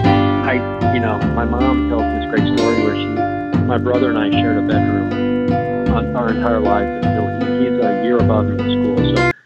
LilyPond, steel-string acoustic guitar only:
\new Staff \with { instrumentName = "Steel-string acoustic guitar" } { \time 12/8 \key g \mixolydian \tempo 4. = 51 << { <g d' f' g'>8 d'8 f'4 d'8 f'8 d'16 f'16 d'8 f'4 d'8 f'8 | f'8 b8 f'4 b8 f'8 f'8 b8 f'4 b8 d'16 f'16 | } \\ { g,4 r8 g,4 r8 g,4 r8 g,4 r8 | g,4 r8 g,4 r8 g,4 r8 g,4 r8 | } >> }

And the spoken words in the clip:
I, you know, my mom tells this great story where she, my brother and I shared a bedroom on our entire lives until he, he's a year above me in school. So